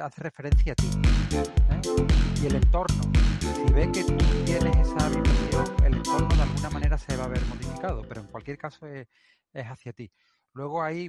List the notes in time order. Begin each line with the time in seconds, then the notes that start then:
0.52 kick, closed hi-hat
0.78 G1, open hi-hat
0.92 closed hi-hat
1.04 kick, snare, closed hi-hat
1.31 D2 C4 D4 F4 A4, open hi-hat
1.45 closed hi-hat
1.57 muted slap bass stroke, kick, closed hi-hat
1.71 G1
1.83 C4 D4 F4 A4, open hi-hat
1.97 F1, closed hi-hat
2.09 kick, snare, closed hi-hat
2.36 open hi-hat
2.50 C2, closed hi-hat
2.62 kick, closed hi-hat
2.89 G1, open hi-hat
3.03 closed hi-hat
3.15 kick, snare, closed hi-hat
3.40 D2 C4 D4 F4 A4, open hi-hat
3.55 closed hi-hat
3.68 kick, closed hi-hat
3.82 G1
3.94 open hi-hat
4.08 F1, closed hi-hat
4.20 kick, snare, closed hi-hat
4.46 C4 E4 G4 B4, open hi-hat
4.60 C2, closed hi-hat
4.73 kick, closed hi-hat
4.99 A1, open hi-hat
5.13 closed hi-hat
5.25 kick, snare, closed hi-hat
5.52 E1 C4 E4 G4 B4, open hi-hat
5.66 closed hi-hat
5.78 muted slap bass stroke, kick, closed hi-hat
5.92 A1
6.05 C4 E4 G4 B4, open hi-hat
6.18 G1, closed hi-hat
6.31 kick, snare, closed hi-hat
6.57 open hi-hat
6.71 D2, closed hi-hat
6.84 kick, closed hi-hat
7.10 A1, open hi-hat
7.24 closed hi-hat
7.36 kick, snare, closed hi-hat
7.62 E1 C4 E4 G4 B4, open hi-hat
7.76 closed hi-hat
7.89 kick, closed hi-hat
8.03 A1
8.15 A1 C4 E4 G4 B4, open hi-hat
8.29 C2, closed hi-hat
8.41 kick, snare, closed hi-hat
8.55 C4 E4 G4 C5
8.67 C4 E4 G4 C5, open hi-hat
8.82 closed hi-hat, high woodblock